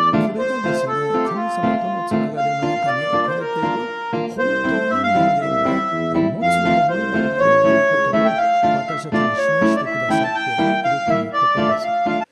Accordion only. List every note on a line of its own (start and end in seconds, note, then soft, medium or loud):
0.38 0.85 C5 medium
0.87 1.26 A4 medium
1.25 1.38 G4 medium
1.36 2.08 F4 medium
2.37 2.89 F5 medium
2.87 3.26 D5 medium
3.27 3.39 C5 medium
3.40 4.12 A#4 medium
4.38 4.91 C5 medium
4.90 5.02 E5 medium
5.03 5.38 F5 medium
5.41 6.12 E5 medium
6.42 6.87 F5 loud
6.89 7.41 C5 medium
7.39 8.11 C#5 loud
8.13 8.27 E5 medium
8.25 8.39 G5 medium
8.37 8.89 F5 medium
8.88 8.99 E5 medium
9.14 9.39 D5 medium
9.37 9.76 C#5 medium
9.76 9.81 D5 medium
9.86 10.09 E5 medium
10.10 10.23 G5 medium
10.24 10.36 A5 medium
10.35 10.80 G5 medium
10.84 11.10 F5 medium
11.10 11.20 E5 medium
11.33 11.71 D5 medium
11.70 11.82 E5 medium
11.83 12.07 F5 medium
12.08 12.20 F5 medium
12.20 12.25 A5 medium